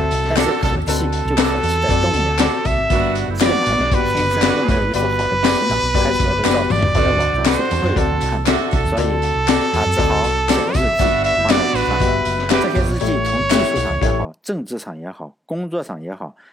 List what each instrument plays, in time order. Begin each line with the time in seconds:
Already playing: upright piano C4 F#4 A4 E5, trumpet A4
0.11 fingered electric bass C2, closed hi-hat, tambourine
0.24 snare
0.36 clean electric guitar C4 F#4 A4 D5, upright piano C4 F4 A4 D5, horn section D4 F#4 A4, trumpet A4, snare, clap, closed hi-hat, tambourine
0.43 upright piano F#4
0.62 fingered electric bass C2, trumpet A4, kick, snare, closed hi-hat, tambourine
0.74 fingered electric bass D#2
0.87 fingered electric bass D2, upright piano D3 C4 F#4 A4 B4, trumpet A4, closed hi-hat, tambourine
1.12 closed hi-hat, tambourine
1.25 fingered electric bass C2
1.37 clean electric guitar C4 F#4 A4 D5, upright piano C4 F#4 A4 B4, snare, clap, closed hi-hat, tambourine
1.63 fingered electric bass E2, closed hi-hat, tambourine
1.88 fingered electric bass F#2, upright piano C4 F#4 A4 D5, kick, closed hi-hat, tambourine
2.13 fingered electric bass D2, closed hi-hat, tambourine
2.39 clean electric guitar C4 F#4 A4 D5, upright piano C4 F#4 A4 D5, snare, clap, closed hi-hat, tambourine
2.65 fingered electric bass C2, trumpet E5, kick, closed hi-hat, tambourine
2.77 fingered electric bass G#1
2.90 fingered electric bass G1, upright piano G2 G3 A#3 F#4 D5, horn section B3 D4 F#4, kick, closed hi-hat, tambourine
2.97 upright piano B3
3.15 closed hi-hat, tambourine
3.28 fingered electric bass F#1, horn section A3 C4 E4
3.40 upright piano G3 B3 F#4 D5, horn section B3 D4 F#4, clean electric guitar D4 F#4 B4 D5, snare, clap, closed hi-hat, tambourine
3.45 trumpet D5
3.66 fingered electric bass A1, closed hi-hat, tambourine
3.79 fingered electric bass B1, snare
3.92 fingered electric bass G1, upright piano B3 F#4 G4 D5, trumpet B4, kick, closed hi-hat, tambourine
4.17 fingered electric bass F#1, closed hi-hat, tambourine
4.30 snare
4.42 upright piano G3 B3 F#4 D5, horn section B3 D4 F#4, clean electric guitar D4 F#4 B4 D5, snare, clap, closed hi-hat, tambourine
4.68 fingered electric bass F#1, trumpet B4, kick, snare, closed hi-hat, tambourine
4.80 fingered electric bass G#1
4.93 fingered electric bass G1, upright piano G2 B3 F#4 G4 D5, trumpet B4, closed hi-hat, tambourine
5.19 closed hi-hat, tambourine
5.31 fingered electric bass F#1
5.43 upright piano B3 F#4 G4 D5, clean electric guitar D4 F#4 B4 D5, snare, clap, closed hi-hat, tambourine
5.69 fingered electric bass A1, closed hi-hat, tambourine
5.82 fingered electric bass B1
5.94 fingered electric bass G1, upright piano A#3 F#4 G4 D5, kick, closed hi-hat, tambourine
6.01 upright piano B3
6.20 fingered electric bass F#1, kick, closed hi-hat, tambourine
6.44 fingered electric bass F#1, upright piano B3 F#4 G4 D5, clean electric guitar D4 F#4 B4 D5, snare, clap, tambourine
6.70 fingered electric bass G1, trumpet D5, mid tom, tambourine
6.82 floor tom
6.95 fingered electric bass D2, upright piano D3 C4 F#4 A4 D5, horn section C4 D4 F#4, kick, closed hi-hat, tambourine
7.20 closed hi-hat
7.33 fingered electric bass C2, horn section A3 C4 E4
7.45 clean electric guitar C4 F#4 A4 D5, horn section C4 D4 F#4, upright piano C4 F#4 A4 D5, trumpet C5, snare, clap, closed hi-hat, tambourine
7.71 fingered electric bass E2, closed hi-hat, tambourine
7.83 fingered electric bass F#2, snare
7.96 fingered electric bass D2, upright piano C4 F#4 A4 D5, trumpet A4, kick, closed hi-hat
8.21 fingered electric bass C2, closed hi-hat, tambourine
8.46 clean electric guitar C4 F#4 A4 D5, upright piano C4 F#4 A4 E5, horn section D4 F#4 A4, snare, clap, closed hi-hat, tambourine
8.71 fingered electric bass C2, trumpet A4, kick, closed hi-hat, tambourine
8.85 fingered electric bass D#2
8.97 fingered electric bass D2, upright piano D3 C4 F#4 A4 D5, trumpet A4, closed hi-hat, tambourine
9.22 closed hi-hat, tambourine
9.35 fingered electric bass C2
9.48 clean electric guitar C4 F#4 A4 D5, upright piano C4 F#4 A4 D5, snare, clap, closed hi-hat, tambourine
9.73 fingered electric bass E2, closed hi-hat, tambourine
9.86 fingered electric bass F#2
9.98 fingered electric bass D2, upright piano C4 F#4 A4 D5, kick, closed hi-hat
10.23 fingered electric bass C2, closed hi-hat, tambourine
10.48 upright piano C4 F#4 A4 D5, clean electric guitar C4 F#4 A4 D5, snare, clap, closed hi-hat, tambourine
10.74 fingered electric bass C2, trumpet E5, kick, snare, closed hi-hat, tambourine
10.85 fingered electric bass G#1
10.99 fingered electric bass G1, upright piano G2 G3 B3 F#4 D5, horn section B3 D4 F#4, kick, closed hi-hat, tambourine
11.24 trumpet E5, closed hi-hat, tambourine
11.36 fingered electric bass F#1, horn section A3 C4 E4
11.49 upright piano G3 B3 F#4 D5, horn section B3 D4 F#4, clean electric guitar D4 F#4 B4 D5, trumpet D5, snare, clap, closed hi-hat, tambourine
11.73 fingered electric bass A1, trumpet B4, closed hi-hat, tambourine
11.87 fingered electric bass B1, snare
11.99 fingered electric bass G1, upright piano B3 F#4 G4 D#5, kick, closed hi-hat, tambourine
12.07 upright piano E5
12.25 fingered electric bass F#1, closed hi-hat, tambourine
12.39 snare
12.50 upright piano B3 G4 E5 F#5, horn section B3 D4 G4, clean electric guitar D4 F#4 B4 D5, trumpet B4, snare, clap, closed hi-hat, tambourine
12.75 fingered electric bass F#1, trumpet C#5, kick, open hi-hat, tambourine
12.89 fingered electric bass A#1
13.00 fingered electric bass A1, upright piano A2 A3 E4 G4 C#5, closed hi-hat, tambourine
13.25 closed hi-hat, tambourine
13.39 fingered electric bass G1
13.50 upright piano A3 E4 G4 B4, clean electric guitar E4 G4 C#5 E5, snare, clap, closed hi-hat, tambourine
13.57 upright piano C#5
13.76 fingered electric bass B1, closed hi-hat, tambourine
13.89 fingered electric bass C#2
14.01 fingered electric bass A1, upright piano A3 E4 G4 C#5, kick, closed hi-hat